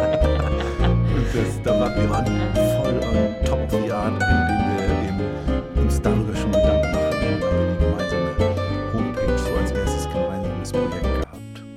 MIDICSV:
0, 0, Header, 1, 5, 480
1, 0, Start_track
1, 0, Tempo, 292255
1, 821, Time_signature, 4, 2, 24, 8
1, 18454, End_track
2, 0, Start_track
2, 0, Title_t, "Steel-string acoustic guitar"
2, 0, Program_c, 0, 25
2, 0, Note_on_c, 0, 75, 82
2, 376, Note_off_c, 0, 75, 0
2, 392, Note_on_c, 0, 74, 87
2, 659, Note_off_c, 0, 74, 0
2, 688, Note_on_c, 0, 73, 67
2, 2029, Note_off_c, 0, 73, 0
2, 2749, Note_on_c, 0, 75, 99
2, 3037, Note_off_c, 0, 75, 0
2, 3050, Note_on_c, 0, 77, 83
2, 3498, Note_off_c, 0, 77, 0
2, 3505, Note_on_c, 0, 79, 86
2, 3587, Note_off_c, 0, 79, 0
2, 3717, Note_on_c, 0, 77, 101
2, 4188, Note_off_c, 0, 77, 0
2, 4194, Note_on_c, 0, 75, 91
2, 4633, Note_off_c, 0, 75, 0
2, 4670, Note_on_c, 0, 74, 91
2, 4752, Note_off_c, 0, 74, 0
2, 4958, Note_on_c, 0, 76, 85
2, 6119, Note_on_c, 0, 72, 78
2, 6141, Note_off_c, 0, 76, 0
2, 6201, Note_off_c, 0, 72, 0
2, 6400, Note_on_c, 0, 74, 72
2, 6840, Note_off_c, 0, 74, 0
2, 6903, Note_on_c, 0, 78, 90
2, 7363, Note_off_c, 0, 78, 0
2, 7369, Note_on_c, 0, 79, 88
2, 7805, Note_off_c, 0, 79, 0
2, 7853, Note_on_c, 0, 76, 79
2, 8286, Note_off_c, 0, 76, 0
2, 8332, Note_on_c, 0, 77, 69
2, 9213, Note_off_c, 0, 77, 0
2, 10727, Note_on_c, 0, 75, 95
2, 11210, Note_off_c, 0, 75, 0
2, 11221, Note_on_c, 0, 77, 93
2, 11385, Note_off_c, 0, 77, 0
2, 11392, Note_on_c, 0, 75, 91
2, 11678, Note_off_c, 0, 75, 0
2, 11685, Note_on_c, 0, 74, 96
2, 12168, Note_off_c, 0, 74, 0
2, 12176, Note_on_c, 0, 72, 78
2, 13125, Note_on_c, 0, 74, 69
2, 13148, Note_off_c, 0, 72, 0
2, 13742, Note_off_c, 0, 74, 0
2, 13810, Note_on_c, 0, 76, 91
2, 13893, Note_off_c, 0, 76, 0
2, 14074, Note_on_c, 0, 74, 84
2, 14964, Note_off_c, 0, 74, 0
2, 15054, Note_on_c, 0, 72, 68
2, 15222, Note_off_c, 0, 72, 0
2, 15244, Note_on_c, 0, 71, 72
2, 15528, Note_off_c, 0, 71, 0
2, 15528, Note_on_c, 0, 74, 82
2, 16005, Note_off_c, 0, 74, 0
2, 16011, Note_on_c, 0, 71, 67
2, 16199, Note_off_c, 0, 71, 0
2, 16204, Note_on_c, 0, 68, 65
2, 17088, Note_off_c, 0, 68, 0
2, 17631, Note_on_c, 0, 71, 71
2, 17921, Note_off_c, 0, 71, 0
2, 17930, Note_on_c, 0, 76, 68
2, 18118, Note_off_c, 0, 76, 0
2, 18124, Note_on_c, 0, 74, 79
2, 18407, Note_off_c, 0, 74, 0
2, 18454, End_track
3, 0, Start_track
3, 0, Title_t, "Steel-string acoustic guitar"
3, 0, Program_c, 1, 25
3, 0, Note_on_c, 1, 51, 57
3, 0, Note_on_c, 1, 55, 62
3, 0, Note_on_c, 1, 60, 67
3, 0, Note_on_c, 1, 67, 75
3, 0, Note_on_c, 1, 70, 71
3, 193, Note_off_c, 1, 55, 0
3, 194, Note_off_c, 1, 51, 0
3, 196, Note_off_c, 1, 60, 0
3, 198, Note_off_c, 1, 67, 0
3, 202, Note_off_c, 1, 70, 0
3, 351, Note_on_c, 1, 51, 76
3, 351, Note_on_c, 1, 55, 88
3, 358, Note_on_c, 1, 60, 93
3, 365, Note_on_c, 1, 67, 93
3, 372, Note_on_c, 1, 70, 89
3, 522, Note_off_c, 1, 51, 0
3, 523, Note_off_c, 1, 55, 0
3, 526, Note_off_c, 1, 60, 0
3, 529, Note_off_c, 1, 67, 0
3, 533, Note_off_c, 1, 70, 0
3, 838, Note_on_c, 1, 49, 59
3, 844, Note_on_c, 1, 53, 63
3, 852, Note_on_c, 1, 58, 63
3, 852, Note_on_c, 1, 65, 70
3, 858, Note_on_c, 1, 67, 64
3, 1147, Note_off_c, 1, 49, 0
3, 1149, Note_off_c, 1, 53, 0
3, 1154, Note_off_c, 1, 58, 0
3, 1154, Note_off_c, 1, 65, 0
3, 1157, Note_off_c, 1, 67, 0
3, 1301, Note_on_c, 1, 49, 80
3, 1303, Note_on_c, 1, 53, 83
3, 1308, Note_on_c, 1, 58, 79
3, 1311, Note_on_c, 1, 65, 83
3, 1321, Note_on_c, 1, 67, 84
3, 1476, Note_off_c, 1, 49, 0
3, 1477, Note_off_c, 1, 53, 0
3, 1480, Note_off_c, 1, 58, 0
3, 1482, Note_off_c, 1, 65, 0
3, 1486, Note_off_c, 1, 67, 0
3, 1775, Note_on_c, 1, 49, 70
3, 1777, Note_on_c, 1, 52, 62
3, 1785, Note_on_c, 1, 58, 61
3, 1791, Note_on_c, 1, 61, 70
3, 1793, Note_on_c, 1, 66, 64
3, 2095, Note_off_c, 1, 49, 0
3, 2095, Note_off_c, 1, 52, 0
3, 2099, Note_off_c, 1, 58, 0
3, 2102, Note_off_c, 1, 61, 0
3, 2104, Note_off_c, 1, 66, 0
3, 2252, Note_on_c, 1, 49, 78
3, 2253, Note_on_c, 1, 52, 84
3, 2262, Note_on_c, 1, 58, 81
3, 2267, Note_on_c, 1, 61, 102
3, 2279, Note_on_c, 1, 66, 107
3, 2431, Note_off_c, 1, 49, 0
3, 2432, Note_off_c, 1, 52, 0
3, 2437, Note_off_c, 1, 58, 0
3, 2439, Note_off_c, 1, 61, 0
3, 2445, Note_off_c, 1, 66, 0
3, 2745, Note_on_c, 1, 53, 61
3, 2750, Note_on_c, 1, 63, 70
3, 2751, Note_on_c, 1, 56, 67
3, 2757, Note_on_c, 1, 65, 66
3, 2759, Note_on_c, 1, 72, 62
3, 3059, Note_off_c, 1, 53, 0
3, 3062, Note_off_c, 1, 56, 0
3, 3062, Note_off_c, 1, 63, 0
3, 3065, Note_off_c, 1, 65, 0
3, 3066, Note_off_c, 1, 72, 0
3, 3219, Note_on_c, 1, 53, 78
3, 3221, Note_on_c, 1, 56, 79
3, 3227, Note_on_c, 1, 63, 82
3, 3231, Note_on_c, 1, 65, 87
3, 3238, Note_on_c, 1, 72, 88
3, 3394, Note_off_c, 1, 53, 0
3, 3396, Note_off_c, 1, 56, 0
3, 3399, Note_off_c, 1, 63, 0
3, 3401, Note_off_c, 1, 65, 0
3, 3404, Note_off_c, 1, 72, 0
3, 3694, Note_on_c, 1, 53, 60
3, 3696, Note_on_c, 1, 56, 76
3, 3701, Note_on_c, 1, 63, 71
3, 3715, Note_on_c, 1, 65, 73
3, 3718, Note_on_c, 1, 72, 70
3, 4014, Note_off_c, 1, 53, 0
3, 4015, Note_off_c, 1, 56, 0
3, 4017, Note_off_c, 1, 63, 0
3, 4024, Note_off_c, 1, 65, 0
3, 4026, Note_off_c, 1, 72, 0
3, 4174, Note_on_c, 1, 53, 94
3, 4180, Note_on_c, 1, 56, 92
3, 4180, Note_on_c, 1, 63, 82
3, 4191, Note_on_c, 1, 72, 94
3, 4193, Note_on_c, 1, 65, 96
3, 4352, Note_off_c, 1, 53, 0
3, 4355, Note_off_c, 1, 56, 0
3, 4355, Note_off_c, 1, 63, 0
3, 4361, Note_off_c, 1, 65, 0
3, 4361, Note_off_c, 1, 72, 0
3, 4671, Note_on_c, 1, 52, 55
3, 4672, Note_on_c, 1, 55, 66
3, 4679, Note_on_c, 1, 60, 68
3, 4692, Note_on_c, 1, 64, 66
3, 4693, Note_on_c, 1, 69, 74
3, 4983, Note_off_c, 1, 52, 0
3, 4983, Note_off_c, 1, 55, 0
3, 4986, Note_off_c, 1, 60, 0
3, 4993, Note_off_c, 1, 64, 0
3, 4994, Note_off_c, 1, 69, 0
3, 5146, Note_on_c, 1, 52, 76
3, 5154, Note_on_c, 1, 55, 82
3, 5156, Note_on_c, 1, 60, 86
3, 5167, Note_on_c, 1, 69, 88
3, 5171, Note_on_c, 1, 64, 80
3, 5318, Note_off_c, 1, 52, 0
3, 5322, Note_off_c, 1, 55, 0
3, 5324, Note_off_c, 1, 60, 0
3, 5329, Note_off_c, 1, 69, 0
3, 5331, Note_off_c, 1, 64, 0
3, 5628, Note_on_c, 1, 50, 61
3, 5636, Note_on_c, 1, 57, 66
3, 5640, Note_on_c, 1, 60, 70
3, 5640, Note_on_c, 1, 66, 67
3, 5648, Note_on_c, 1, 69, 68
3, 5941, Note_off_c, 1, 50, 0
3, 5945, Note_off_c, 1, 57, 0
3, 5947, Note_off_c, 1, 60, 0
3, 5947, Note_off_c, 1, 66, 0
3, 5951, Note_off_c, 1, 69, 0
3, 6103, Note_on_c, 1, 50, 85
3, 6110, Note_on_c, 1, 57, 85
3, 6112, Note_on_c, 1, 60, 83
3, 6120, Note_on_c, 1, 66, 100
3, 6125, Note_on_c, 1, 69, 94
3, 6277, Note_off_c, 1, 50, 0
3, 6281, Note_off_c, 1, 57, 0
3, 6282, Note_off_c, 1, 60, 0
3, 6286, Note_off_c, 1, 66, 0
3, 6288, Note_off_c, 1, 69, 0
3, 6591, Note_on_c, 1, 50, 57
3, 6602, Note_on_c, 1, 54, 63
3, 6605, Note_on_c, 1, 62, 69
3, 6607, Note_on_c, 1, 59, 62
3, 6617, Note_on_c, 1, 67, 61
3, 6903, Note_off_c, 1, 50, 0
3, 6908, Note_off_c, 1, 54, 0
3, 6910, Note_off_c, 1, 62, 0
3, 6911, Note_off_c, 1, 59, 0
3, 6916, Note_off_c, 1, 67, 0
3, 7059, Note_on_c, 1, 50, 83
3, 7068, Note_on_c, 1, 59, 84
3, 7070, Note_on_c, 1, 54, 75
3, 7077, Note_on_c, 1, 62, 78
3, 7083, Note_on_c, 1, 67, 82
3, 7235, Note_off_c, 1, 50, 0
3, 7240, Note_off_c, 1, 59, 0
3, 7241, Note_off_c, 1, 54, 0
3, 7245, Note_off_c, 1, 62, 0
3, 7247, Note_off_c, 1, 67, 0
3, 7530, Note_on_c, 1, 50, 68
3, 7543, Note_on_c, 1, 54, 66
3, 7546, Note_on_c, 1, 59, 74
3, 7546, Note_on_c, 1, 62, 75
3, 7553, Note_on_c, 1, 67, 65
3, 7853, Note_off_c, 1, 50, 0
3, 7859, Note_off_c, 1, 54, 0
3, 7861, Note_off_c, 1, 59, 0
3, 7861, Note_off_c, 1, 62, 0
3, 7864, Note_off_c, 1, 67, 0
3, 8019, Note_on_c, 1, 54, 89
3, 8022, Note_on_c, 1, 50, 91
3, 8024, Note_on_c, 1, 59, 94
3, 8029, Note_on_c, 1, 62, 94
3, 8033, Note_on_c, 1, 67, 85
3, 8196, Note_off_c, 1, 54, 0
3, 8197, Note_off_c, 1, 50, 0
3, 8198, Note_off_c, 1, 59, 0
3, 8201, Note_off_c, 1, 62, 0
3, 8203, Note_off_c, 1, 67, 0
3, 8508, Note_on_c, 1, 50, 71
3, 8514, Note_on_c, 1, 60, 64
3, 8516, Note_on_c, 1, 53, 60
3, 8522, Note_on_c, 1, 62, 63
3, 8524, Note_on_c, 1, 68, 71
3, 8822, Note_off_c, 1, 50, 0
3, 8825, Note_off_c, 1, 60, 0
3, 8826, Note_off_c, 1, 53, 0
3, 8829, Note_off_c, 1, 62, 0
3, 8830, Note_off_c, 1, 68, 0
3, 8991, Note_on_c, 1, 50, 76
3, 8992, Note_on_c, 1, 53, 75
3, 8996, Note_on_c, 1, 60, 88
3, 8998, Note_on_c, 1, 62, 85
3, 9004, Note_on_c, 1, 68, 77
3, 9162, Note_off_c, 1, 50, 0
3, 9162, Note_off_c, 1, 53, 0
3, 9164, Note_off_c, 1, 60, 0
3, 9165, Note_off_c, 1, 62, 0
3, 9169, Note_off_c, 1, 68, 0
3, 9468, Note_on_c, 1, 49, 68
3, 9470, Note_on_c, 1, 56, 71
3, 9475, Note_on_c, 1, 59, 67
3, 9476, Note_on_c, 1, 65, 71
3, 9484, Note_on_c, 1, 68, 68
3, 9782, Note_off_c, 1, 49, 0
3, 9783, Note_off_c, 1, 56, 0
3, 9786, Note_off_c, 1, 59, 0
3, 9786, Note_off_c, 1, 65, 0
3, 9790, Note_off_c, 1, 68, 0
3, 9934, Note_on_c, 1, 49, 87
3, 9944, Note_on_c, 1, 56, 91
3, 9946, Note_on_c, 1, 59, 100
3, 9950, Note_on_c, 1, 65, 88
3, 9952, Note_on_c, 1, 68, 93
3, 10113, Note_off_c, 1, 49, 0
3, 10118, Note_off_c, 1, 56, 0
3, 10119, Note_off_c, 1, 59, 0
3, 10121, Note_off_c, 1, 65, 0
3, 10122, Note_off_c, 1, 68, 0
3, 10407, Note_on_c, 1, 48, 62
3, 10417, Note_on_c, 1, 55, 66
3, 10423, Note_on_c, 1, 58, 66
3, 10423, Note_on_c, 1, 63, 69
3, 10427, Note_on_c, 1, 67, 78
3, 10731, Note_off_c, 1, 48, 0
3, 10736, Note_off_c, 1, 55, 0
3, 10739, Note_off_c, 1, 58, 0
3, 10739, Note_off_c, 1, 63, 0
3, 10741, Note_off_c, 1, 67, 0
3, 10889, Note_on_c, 1, 48, 78
3, 10896, Note_on_c, 1, 55, 83
3, 10901, Note_on_c, 1, 58, 83
3, 10907, Note_on_c, 1, 63, 96
3, 10908, Note_on_c, 1, 67, 88
3, 11070, Note_off_c, 1, 48, 0
3, 11074, Note_off_c, 1, 55, 0
3, 11077, Note_off_c, 1, 58, 0
3, 11079, Note_off_c, 1, 63, 0
3, 11080, Note_off_c, 1, 67, 0
3, 11369, Note_on_c, 1, 48, 67
3, 11370, Note_on_c, 1, 55, 61
3, 11375, Note_on_c, 1, 58, 77
3, 11380, Note_on_c, 1, 67, 70
3, 11381, Note_on_c, 1, 63, 73
3, 11692, Note_off_c, 1, 48, 0
3, 11692, Note_off_c, 1, 55, 0
3, 11695, Note_off_c, 1, 58, 0
3, 11697, Note_off_c, 1, 67, 0
3, 11698, Note_off_c, 1, 63, 0
3, 11841, Note_on_c, 1, 48, 96
3, 11855, Note_on_c, 1, 55, 100
3, 11858, Note_on_c, 1, 58, 99
3, 11859, Note_on_c, 1, 67, 111
3, 11861, Note_on_c, 1, 63, 91
3, 12026, Note_off_c, 1, 48, 0
3, 12033, Note_off_c, 1, 55, 0
3, 12035, Note_off_c, 1, 58, 0
3, 12035, Note_off_c, 1, 67, 0
3, 12036, Note_off_c, 1, 63, 0
3, 12325, Note_on_c, 1, 53, 66
3, 12333, Note_on_c, 1, 60, 65
3, 12342, Note_on_c, 1, 63, 68
3, 12347, Note_on_c, 1, 68, 68
3, 12650, Note_off_c, 1, 53, 0
3, 12654, Note_off_c, 1, 60, 0
3, 12658, Note_off_c, 1, 63, 0
3, 12660, Note_off_c, 1, 68, 0
3, 12807, Note_on_c, 1, 53, 76
3, 12824, Note_on_c, 1, 60, 80
3, 12826, Note_on_c, 1, 63, 80
3, 12830, Note_on_c, 1, 68, 95
3, 12989, Note_off_c, 1, 53, 0
3, 12998, Note_off_c, 1, 60, 0
3, 12998, Note_off_c, 1, 63, 0
3, 13000, Note_off_c, 1, 68, 0
3, 13316, Note_on_c, 1, 50, 57
3, 13323, Note_on_c, 1, 60, 67
3, 13324, Note_on_c, 1, 57, 68
3, 13325, Note_on_c, 1, 66, 68
3, 13327, Note_on_c, 1, 69, 68
3, 13625, Note_off_c, 1, 50, 0
3, 13629, Note_off_c, 1, 57, 0
3, 13629, Note_off_c, 1, 60, 0
3, 13629, Note_off_c, 1, 66, 0
3, 13630, Note_off_c, 1, 69, 0
3, 13780, Note_on_c, 1, 50, 89
3, 13785, Note_on_c, 1, 57, 92
3, 13790, Note_on_c, 1, 60, 94
3, 13790, Note_on_c, 1, 66, 83
3, 13795, Note_on_c, 1, 69, 94
3, 13956, Note_off_c, 1, 50, 0
3, 13958, Note_off_c, 1, 57, 0
3, 13961, Note_off_c, 1, 60, 0
3, 13961, Note_off_c, 1, 66, 0
3, 13963, Note_off_c, 1, 69, 0
3, 14273, Note_on_c, 1, 50, 55
3, 14279, Note_on_c, 1, 54, 54
3, 14284, Note_on_c, 1, 59, 57
3, 14287, Note_on_c, 1, 62, 59
3, 14292, Note_on_c, 1, 67, 64
3, 14584, Note_off_c, 1, 50, 0
3, 14587, Note_off_c, 1, 54, 0
3, 14589, Note_off_c, 1, 59, 0
3, 14591, Note_off_c, 1, 62, 0
3, 14593, Note_off_c, 1, 67, 0
3, 14740, Note_on_c, 1, 50, 68
3, 14746, Note_on_c, 1, 59, 71
3, 14747, Note_on_c, 1, 54, 65
3, 14755, Note_on_c, 1, 62, 77
3, 14759, Note_on_c, 1, 67, 73
3, 14916, Note_off_c, 1, 50, 0
3, 14919, Note_off_c, 1, 59, 0
3, 14920, Note_off_c, 1, 54, 0
3, 14924, Note_off_c, 1, 62, 0
3, 14925, Note_off_c, 1, 67, 0
3, 15221, Note_on_c, 1, 50, 56
3, 15228, Note_on_c, 1, 59, 60
3, 15229, Note_on_c, 1, 54, 53
3, 15238, Note_on_c, 1, 62, 63
3, 15239, Note_on_c, 1, 67, 61
3, 15538, Note_off_c, 1, 50, 0
3, 15542, Note_off_c, 1, 54, 0
3, 15542, Note_off_c, 1, 59, 0
3, 15547, Note_off_c, 1, 62, 0
3, 15547, Note_off_c, 1, 67, 0
3, 15688, Note_on_c, 1, 50, 74
3, 15688, Note_on_c, 1, 54, 84
3, 15695, Note_on_c, 1, 59, 88
3, 15697, Note_on_c, 1, 62, 81
3, 15707, Note_on_c, 1, 67, 82
3, 15870, Note_off_c, 1, 50, 0
3, 15870, Note_off_c, 1, 54, 0
3, 15874, Note_off_c, 1, 59, 0
3, 15875, Note_off_c, 1, 62, 0
3, 15880, Note_off_c, 1, 67, 0
3, 16179, Note_on_c, 1, 50, 58
3, 16184, Note_on_c, 1, 53, 61
3, 16185, Note_on_c, 1, 60, 60
3, 16187, Note_on_c, 1, 62, 61
3, 16197, Note_on_c, 1, 68, 65
3, 16498, Note_off_c, 1, 50, 0
3, 16500, Note_off_c, 1, 53, 0
3, 16501, Note_off_c, 1, 60, 0
3, 16502, Note_off_c, 1, 62, 0
3, 16507, Note_off_c, 1, 68, 0
3, 16652, Note_on_c, 1, 50, 73
3, 16655, Note_on_c, 1, 53, 68
3, 16662, Note_on_c, 1, 60, 74
3, 16675, Note_on_c, 1, 62, 81
3, 16680, Note_on_c, 1, 68, 80
3, 16833, Note_off_c, 1, 50, 0
3, 16835, Note_off_c, 1, 53, 0
3, 16838, Note_off_c, 1, 60, 0
3, 16845, Note_off_c, 1, 62, 0
3, 16847, Note_off_c, 1, 68, 0
3, 17138, Note_on_c, 1, 50, 53
3, 17138, Note_on_c, 1, 53, 67
3, 17147, Note_on_c, 1, 59, 59
3, 17151, Note_on_c, 1, 62, 62
3, 17156, Note_on_c, 1, 67, 71
3, 17458, Note_off_c, 1, 50, 0
3, 17458, Note_off_c, 1, 53, 0
3, 17463, Note_off_c, 1, 59, 0
3, 17464, Note_off_c, 1, 62, 0
3, 17467, Note_off_c, 1, 67, 0
3, 17636, Note_on_c, 1, 50, 72
3, 17639, Note_on_c, 1, 53, 88
3, 17642, Note_on_c, 1, 59, 91
3, 17646, Note_on_c, 1, 62, 93
3, 17650, Note_on_c, 1, 67, 90
3, 17805, Note_off_c, 1, 50, 0
3, 17807, Note_off_c, 1, 53, 0
3, 17808, Note_off_c, 1, 59, 0
3, 17811, Note_off_c, 1, 62, 0
3, 17812, Note_off_c, 1, 67, 0
3, 18123, Note_on_c, 1, 48, 63
3, 18129, Note_on_c, 1, 55, 63
3, 18135, Note_on_c, 1, 58, 64
3, 18141, Note_on_c, 1, 63, 67
3, 18141, Note_on_c, 1, 67, 63
3, 18431, Note_off_c, 1, 48, 0
3, 18434, Note_off_c, 1, 55, 0
3, 18437, Note_off_c, 1, 58, 0
3, 18440, Note_off_c, 1, 63, 0
3, 18440, Note_off_c, 1, 67, 0
3, 18454, End_track
4, 0, Start_track
4, 0, Title_t, "Upright bass"
4, 0, Program_c, 2, 32
4, 0, Note_on_c, 2, 39, 75
4, 326, Note_off_c, 2, 39, 0
4, 342, Note_on_c, 2, 38, 85
4, 806, Note_off_c, 2, 38, 0
4, 832, Note_on_c, 2, 37, 80
4, 1281, Note_off_c, 2, 37, 0
4, 1291, Note_on_c, 2, 34, 88
4, 1760, Note_off_c, 2, 34, 0
4, 1767, Note_on_c, 2, 30, 84
4, 2238, Note_off_c, 2, 30, 0
4, 2247, Note_on_c, 2, 32, 89
4, 2705, Note_off_c, 2, 32, 0
4, 2714, Note_on_c, 2, 29, 77
4, 3185, Note_off_c, 2, 29, 0
4, 3195, Note_on_c, 2, 31, 93
4, 3672, Note_off_c, 2, 31, 0
4, 3682, Note_on_c, 2, 32, 77
4, 4148, Note_off_c, 2, 32, 0
4, 4157, Note_on_c, 2, 34, 80
4, 4625, Note_off_c, 2, 34, 0
4, 4635, Note_on_c, 2, 36, 75
4, 5112, Note_off_c, 2, 36, 0
4, 5120, Note_on_c, 2, 40, 86
4, 5394, Note_off_c, 2, 40, 0
4, 5601, Note_on_c, 2, 38, 75
4, 6075, Note_off_c, 2, 38, 0
4, 6084, Note_on_c, 2, 45, 80
4, 6557, Note_off_c, 2, 45, 0
4, 6567, Note_on_c, 2, 43, 76
4, 7032, Note_off_c, 2, 43, 0
4, 7042, Note_on_c, 2, 40, 86
4, 7516, Note_off_c, 2, 40, 0
4, 7529, Note_on_c, 2, 42, 74
4, 7995, Note_off_c, 2, 42, 0
4, 8005, Note_on_c, 2, 40, 89
4, 8468, Note_off_c, 2, 40, 0
4, 8478, Note_on_c, 2, 38, 73
4, 8948, Note_off_c, 2, 38, 0
4, 8958, Note_on_c, 2, 36, 86
4, 9234, Note_off_c, 2, 36, 0
4, 9446, Note_on_c, 2, 37, 84
4, 9911, Note_off_c, 2, 37, 0
4, 9921, Note_on_c, 2, 34, 92
4, 10195, Note_off_c, 2, 34, 0
4, 10415, Note_on_c, 2, 36, 81
4, 10883, Note_off_c, 2, 36, 0
4, 10891, Note_on_c, 2, 38, 92
4, 11360, Note_off_c, 2, 38, 0
4, 11373, Note_on_c, 2, 39, 80
4, 11836, Note_off_c, 2, 39, 0
4, 11846, Note_on_c, 2, 43, 96
4, 12117, Note_off_c, 2, 43, 0
4, 12330, Note_on_c, 2, 41, 78
4, 12788, Note_off_c, 2, 41, 0
4, 12797, Note_on_c, 2, 39, 84
4, 13072, Note_off_c, 2, 39, 0
4, 13288, Note_on_c, 2, 38, 81
4, 13750, Note_off_c, 2, 38, 0
4, 13760, Note_on_c, 2, 42, 88
4, 14228, Note_off_c, 2, 42, 0
4, 14238, Note_on_c, 2, 31, 78
4, 14631, Note_off_c, 2, 31, 0
4, 14719, Note_on_c, 2, 33, 67
4, 15136, Note_off_c, 2, 33, 0
4, 15207, Note_on_c, 2, 35, 67
4, 15620, Note_off_c, 2, 35, 0
4, 15685, Note_on_c, 2, 36, 75
4, 16100, Note_off_c, 2, 36, 0
4, 16164, Note_on_c, 2, 38, 74
4, 16939, Note_off_c, 2, 38, 0
4, 17131, Note_on_c, 2, 31, 73
4, 17904, Note_off_c, 2, 31, 0
4, 18088, Note_on_c, 2, 36, 74
4, 18454, Note_off_c, 2, 36, 0
4, 18454, End_track
5, 0, Start_track
5, 0, Title_t, "Muted upright bass strokes"
5, 5407, Note_on_c, 9, 29, 38
5, 5571, Note_off_c, 9, 29, 0
5, 9257, Note_on_c, 9, 29, 40
5, 9421, Note_off_c, 9, 29, 0
5, 10220, Note_on_c, 9, 29, 41
5, 10385, Note_off_c, 9, 29, 0
5, 12132, Note_on_c, 9, 29, 42
5, 12297, Note_off_c, 9, 29, 0
5, 13092, Note_on_c, 9, 29, 40
5, 13256, Note_off_c, 9, 29, 0
5, 18454, End_track
0, 0, End_of_file